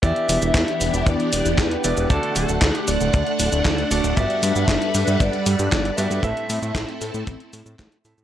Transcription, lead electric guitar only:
0.03 E5
0.55 E5
1.07 D5
1.58 B4
2.10 A4
2.36 A4
2.78 G4
2.88 D5
3.91 D5
4.17 E5
4.68 E5
5.20 D5
5.72 D5
5.98 E5

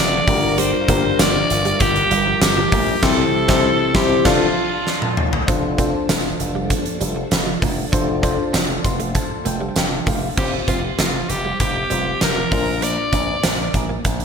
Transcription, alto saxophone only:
Already playing: D5
0.58 C5
1.20 D5
1.81 G4
2.42 G4
3.04 A4
3.95 G4
4.26 F4
10.38 G4
10.68 F4
10.99 F4
11.30 G4
11.61 G4
12.22 A#4
12.83 D5

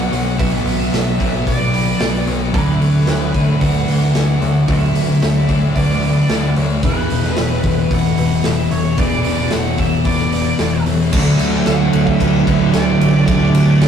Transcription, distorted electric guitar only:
Already playing: B2 F#3 B3
0.37 B2 F#3 B3
1.18 B2 F#3 B3
1.99 B2 F#3 B3
2.52 D3 A3 D4
3.34 D3 A3 D4
4.14 D3 A3 D4
4.67 D3 A3 D4
5.48 D3 A3 D4
6.29 D3 A3 D4
6.83 E2 B2 E3
7.63 E2 B2 E3
8.43 E2 B2 E3
8.97 E2 B2 E3
9.77 E2 B2 E3
10.59 E2 B2 E3
11.12 D3 A3 D4
11.66 D3 A3 D4
11.93 A3 D4
12.46 A3 D4
12.72 D3 A3 D4
13.26 D3 A3 D4
13.80 D3 A3 D4

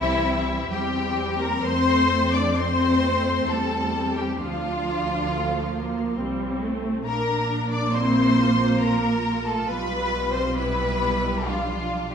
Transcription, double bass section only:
Already playing: C2
0.72 E2
1.65 F2
3.48 E2
4.39 D2
6.18 C2
7.05 A#1
9.68 B1

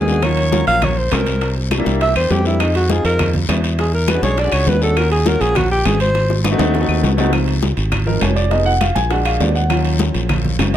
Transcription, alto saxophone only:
Already playing: G#4
0.24 C#5
0.68 F5
0.84 C#5
0.98 C5
1.13 A#4
2.02 E5
2.16 C5
2.31 G4
2.46 E4
2.61 D#4
2.76 F#4
2.91 G#4
3.05 A#4
3.80 G#4
3.94 A#4
4.09 B4
4.24 C#5
4.39 D5
4.54 C#5
4.69 B4
4.83 A4
4.98 A#4
5.12 G#4
5.27 A#4
5.41 G#4
5.57 F#4
5.72 G4
5.87 G#4
6.01 C5

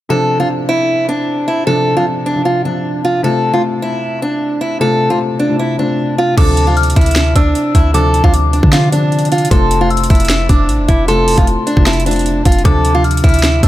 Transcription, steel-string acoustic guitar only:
0.10 A4
0.40 F4
0.69 E4
1.09 D4
1.48 E4
1.67 A4
1.97 F4
2.26 D4
2.45 F4
2.65 D4
3.05 F4
3.24 A4
3.53 F4
3.82 E4
4.22 D4
4.61 E4
4.81 A4
5.10 F4
5.39 D4
5.59 E4
5.79 D4
6.18 F4
6.37 A4
6.67 F4
6.96 E4
7.36 D4
7.75 E4
7.94 A4
8.24 F4
8.53 D4
8.72 F4
8.92 D4
9.32 F4
9.51 A4
9.81 F4
10.10 E4
10.50 D4
10.88 E4
11.08 A4
11.38 F4
11.67 D4
11.87 E4
12.06 D4
12.46 F4
12.65 A4
12.95 F4
13.24 E4
13.63 D4

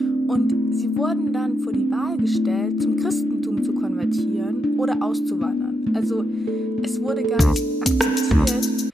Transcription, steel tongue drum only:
0.35 A3
0.52 E4
0.96 D4
1.27 D4
1.74 C4
2.19 A3
2.35 E4
2.80 D4
3.11 D4
3.57 B3
4.02 A3
4.18 E4
4.64 D4
4.95 D4
5.41 B3
5.87 A3
6.02 E4
6.47 A4
6.78 B3
7.08 A4
7.25 A4
7.39 D4
7.86 C4
8.31 A3
8.47 E4

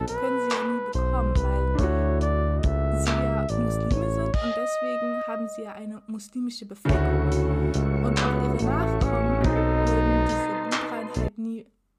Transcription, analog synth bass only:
0.10 B1
0.94 B1
1.36 C2
1.79 D2
2.65 C#2
3.50 A1
3.91 A1
6.90 D2
7.75 C#2
8.61 A1
9.02 A1
9.45 B1
10.31 B1
11.16 B1

